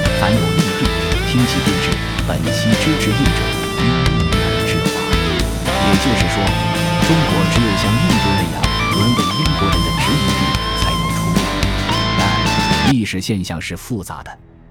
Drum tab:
HH |o-o-o-o-o-o-o-o-|o-o-o-o-o-o-----|o-o-o-o-o-o-o-o-|o-o-o-o-o-o-o-o-|
SD |----o--o----o---|--o-o--o--------|----o-------o---|--o-o--o----o---|
T1 |----------------|------------o---|----------------|----------------|
FT |----------------|---------------o|----------------|----------------|
BD |o-----o-o-----o-|o-------o-----o-|o-----o-o-----o-|o-------o-------|

HH |o-o-o-o-o-o-o-o-|o-o-o-o---------|
SD |----o-------o---|----o--oo-o-oooo|
T1 |----------------|----------------|
FT |----------------|----------------|
BD |o-----o-o-----o-|o-----o---------|